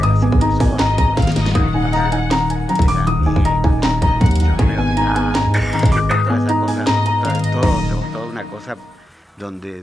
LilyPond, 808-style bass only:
\new Staff \with { instrumentName = "808-style bass" } { \clef bass \time 4/4 \key ees \minor \tempo 4 = 158 aes,,8. aes,,8. aes,,4 aes,,8 aes,,8 ges,,8 | ees,,2. r16 ees,,8.~ | ees,,16 ees,16 ees,,16 ees,,8. ees,,4 ees,,8 ees,8. ges,,16 | aes,,2~ aes,,16 aes,16. aes,,16. r16 aes,,8. |
r1 | ees,,4 r2. | }